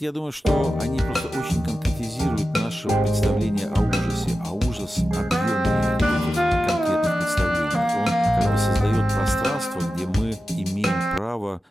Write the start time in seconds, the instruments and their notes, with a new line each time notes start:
0.45 fingered electric bass D#2, grand piano D#3 D#4 G4 D5, clean electric guitar A#3 D4 G4, kick, closed hi-hat, low conga
0.63 muted clean electric guitar stroke, closed hi-hat, high conga
0.80 muted clean electric guitar stroke, closed hi-hat
0.98 clean electric guitar A#3 D4 G4, kick, closed hi-hat, high conga
1.15 cross-stick, closed hi-hat, muted conga
1.32 clean electric guitar A#3 D4 G4, closed hi-hat
1.50 fingered electric bass D#2, closed hi-hat, muted conga, high conga
1.68 fingered electric bass D#3, muted clean electric guitar stroke, closed hi-hat
1.85 muted clean electric guitar stroke, kick, closed hi-hat, muted conga, low conga
2.03 closed hi-hat
2.19 fingered electric bass D#2, clean electric guitar A#3 D4 G4, closed hi-hat, muted conga, high conga
2.37 fingered electric bass D#3, closed hi-hat
2.54 muted clean electric guitar stroke, cross-stick, closed hi-hat, high conga
2.70 muted clean electric guitar stroke, closed hi-hat
2.87 fingered electric bass G#1, clean electric guitar G#3 C4 G4, grand piano G#3 D#4 G4 C5, closed hi-hat, muted conga, low conga
3.05 muted clean electric guitar stroke, closed hi-hat
3.22 clean electric guitar G#3 C4 G4, kick, closed hi-hat, muted conga, low conga
3.39 muted clean electric guitar stroke, closed hi-hat, high conga
3.56 muted clean electric guitar stroke, closed hi-hat
3.73 fingered electric bass A#1, clean electric guitar G#3 C4 G4, kick, closed hi-hat, high conga
3.89 clean electric guitar G#3 C4 G4, closed hi-hat, muted conga
3.93 cross-stick
4.10 closed hi-hat
4.24 muted clean electric guitar stroke, closed hi-hat, muted conga, high conga
4.42 muted clean electric guitar stroke, closed hi-hat
4.60 muted clean electric guitar stroke, kick, closed hi-hat, muted conga, low conga
4.77 muted clean electric guitar stroke, muted fingered electric bass stroke, closed hi-hat
4.95 fingered electric bass C2, closed hi-hat, muted conga, high conga
5.11 clean electric guitar G#3 C4 G#4, closed hi-hat
5.29 tenor saxophone C4, muted clean electric guitar stroke, cross-stick, closed hi-hat, muted conga, high conga
5.46 clean electric guitar G#3 C4 G4, closed hi-hat
5.64 fingered electric bass A#1, grand piano G#3 D#4 G4 D#5, kick, closed hi-hat, muted conga, low conga
5.83 closed hi-hat
5.99 fingered electric bass D#2, grand piano D#3 A#3 G4 D5, tenor saxophone D4, kick, crash, muted conga, low conga
6.16 closed hi-hat, high conga
6.34 tenor saxophone F4, closed hi-hat
6.51 kick, closed hi-hat, high conga
6.68 tenor saxophone D#4, cross-stick, closed hi-hat
6.85 closed hi-hat
7.03 tenor saxophone D4, closed hi-hat, muted conga, high conga
7.21 closed hi-hat
7.37 kick, closed hi-hat, muted conga, low conga
7.55 closed hi-hat
7.71 closed hi-hat, muted conga, high conga
7.75 tenor saxophone A#3
7.89 closed hi-hat
8.06 tenor saxophone A#3, cross-stick, closed hi-hat, muted conga, high conga
8.24 fingered electric bass A#1, closed hi-hat
8.40 fingered electric bass G#1, grand piano G#3 D#4 G4 A#4, cross-stick, closed hi-hat, low conga
8.46 tenor saxophone C4
8.50 grand piano C5
8.58 closed hi-hat
8.75 fingered electric bass G#1, kick, closed hi-hat, muted conga, low conga
8.80 tenor saxophone C4
8.93 closed hi-hat, high conga
9.09 closed hi-hat, muted conga
9.27 kick, closed hi-hat, high conga
9.45 cross-stick, closed hi-hat, muted conga
9.62 closed hi-hat
9.80 closed hi-hat, high conga
9.98 closed hi-hat
10.14 kick, closed hi-hat, muted conga, low conga
10.32 closed hi-hat
10.48 closed hi-hat, high conga
10.66 closed hi-hat
10.84 tenor saxophone C4, cross-stick, closed hi-hat, muted conga, high conga
11.01 closed hi-hat